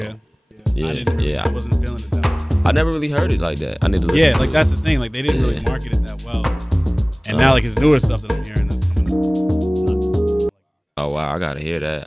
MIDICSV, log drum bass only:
0, 0, Header, 1, 2, 480
1, 0, Start_track
1, 0, Tempo, 526316
1, 606, Time_signature, 4, 2, 24, 8
1, 9570, End_track
2, 0, Start_track
2, 0, Title_t, "Log drum bass"
2, 0, Program_c, 0, 39
2, 977, Note_on_c, 0, 39, 89
2, 1291, Note_off_c, 0, 39, 0
2, 1325, Note_on_c, 0, 37, 91
2, 1542, Note_off_c, 0, 37, 0
2, 1567, Note_on_c, 0, 39, 99
2, 1696, Note_on_c, 0, 37, 94
2, 1710, Note_off_c, 0, 39, 0
2, 1913, Note_off_c, 0, 37, 0
2, 1936, Note_on_c, 0, 39, 90
2, 2034, Note_off_c, 0, 39, 0
2, 2046, Note_on_c, 0, 39, 100
2, 2262, Note_off_c, 0, 39, 0
2, 2284, Note_on_c, 0, 37, 94
2, 2404, Note_off_c, 0, 37, 0
2, 2416, Note_on_c, 0, 39, 100
2, 2514, Note_off_c, 0, 39, 0
2, 2896, Note_on_c, 0, 40, 93
2, 3244, Note_on_c, 0, 38, 93
2, 3257, Note_off_c, 0, 40, 0
2, 3461, Note_off_c, 0, 38, 0
2, 3487, Note_on_c, 0, 38, 102
2, 3605, Note_off_c, 0, 38, 0
2, 3616, Note_on_c, 0, 35, 98
2, 3833, Note_off_c, 0, 35, 0
2, 3857, Note_on_c, 0, 37, 90
2, 3954, Note_off_c, 0, 37, 0
2, 3966, Note_on_c, 0, 38, 85
2, 4182, Note_off_c, 0, 38, 0
2, 4203, Note_on_c, 0, 37, 97
2, 4421, Note_off_c, 0, 37, 0
2, 4818, Note_on_c, 0, 34, 99
2, 5131, Note_off_c, 0, 34, 0
2, 5164, Note_on_c, 0, 32, 88
2, 5381, Note_off_c, 0, 32, 0
2, 5408, Note_on_c, 0, 34, 101
2, 5536, Note_on_c, 0, 32, 92
2, 5550, Note_off_c, 0, 34, 0
2, 5753, Note_off_c, 0, 32, 0
2, 5778, Note_on_c, 0, 34, 88
2, 5875, Note_off_c, 0, 34, 0
2, 5886, Note_on_c, 0, 34, 98
2, 6102, Note_off_c, 0, 34, 0
2, 6125, Note_on_c, 0, 32, 102
2, 6244, Note_off_c, 0, 32, 0
2, 6256, Note_on_c, 0, 34, 98
2, 6354, Note_off_c, 0, 34, 0
2, 6734, Note_on_c, 0, 32, 95
2, 7049, Note_off_c, 0, 32, 0
2, 7086, Note_on_c, 0, 32, 93
2, 7302, Note_off_c, 0, 32, 0
2, 7327, Note_on_c, 0, 44, 111
2, 7445, Note_off_c, 0, 44, 0
2, 7565, Note_on_c, 0, 32, 97
2, 7684, Note_off_c, 0, 32, 0
2, 7805, Note_on_c, 0, 34, 99
2, 7924, Note_off_c, 0, 34, 0
2, 7934, Note_on_c, 0, 35, 86
2, 8033, Note_off_c, 0, 35, 0
2, 8174, Note_on_c, 0, 34, 92
2, 8273, Note_off_c, 0, 34, 0
2, 8655, Note_on_c, 0, 39, 87
2, 8970, Note_off_c, 0, 39, 0
2, 9003, Note_on_c, 0, 37, 89
2, 9220, Note_off_c, 0, 37, 0
2, 9245, Note_on_c, 0, 39, 97
2, 9375, Note_on_c, 0, 37, 87
2, 9389, Note_off_c, 0, 39, 0
2, 9570, Note_off_c, 0, 37, 0
2, 9570, End_track
0, 0, End_of_file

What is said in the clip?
Yeah. Yeah, I didn't really, yeah. I wasn't feeling it that much. I never really heard it like that. I need to listen. Yeah, like it. that's the thing. Like they didn't really market it that well. And uh-huh. now like his newer stuff that I'm hearing that's coming out nuts. Oh wow, I gotta hear that.